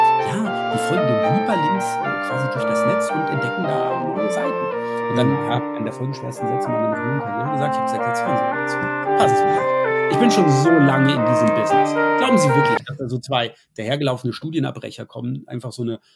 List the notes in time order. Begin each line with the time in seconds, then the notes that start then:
Already playing: C3 A4 A5
0.19 C4 D#4 A4 G5
0.44 A#2 G4 F5
0.70 C4 D#4 A4
0.97 A2 D#5
1.23 C4 D#4 A4 G5
1.49 A#2 A#4 A#5
1.77 D4 A#4 G5
2.02 G2 D5 F5
2.29 D4 A#4 C5
2.56 A2 A#4 D5
2.84 D4 A#4
3.09 G2 A#4 G5
3.36 D4 G4 A#4 F5
3.62 C3 G4 D#5
3.90 C4 G4 A#4 C5
4.17 F2 A4 D5
4.44 C4 F4 A4 C5
4.71 A#2 A#4 D5
5.00 D4 F4 A#4
5.29 D3
5.56 D4 F4 A#4
5.83 C3
6.11 D4 F4 A#4
6.35 G2 A#3 D4 G4
6.65 D#4
6.92 A#2 D4 A#4
7.20 A#3
7.45 A2 C4 C5
7.96 A#2 A#3 D4
8.00 D5
8.26 C4
8.51 C3 D4 A#4
8.81 C5
9.05 D3 G4 D5
9.55 C3 C4 D#4 C5
9.85 A4
10.11 D3 G4 D#5
10.40 C5
10.64 F3 F4 D5
10.89 D4
11.15 D#3 C4 D#4 C5
11.69 D3 G4 D#5
11.96 A#4
12.23 A#2 C5 G5
12.49 A#4
12.73 C4 D#4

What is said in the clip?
Ja, die folgen den Hyperlinks äh, quasi durch das Netz und entdecken da neue Seiten. Und dann mhm. habe ich an der folgenschwersten Sätze meiner noch jungen Karriere gesagt, ich habe gesagt, jetzt hören Sie mal zu. Passen Sie mal auf. Ich bin schon so lange in diesem Business. Glauben Sie wirklich, dass da so zwei dahergelaufene Studienabbrecher kommen, einfach so eine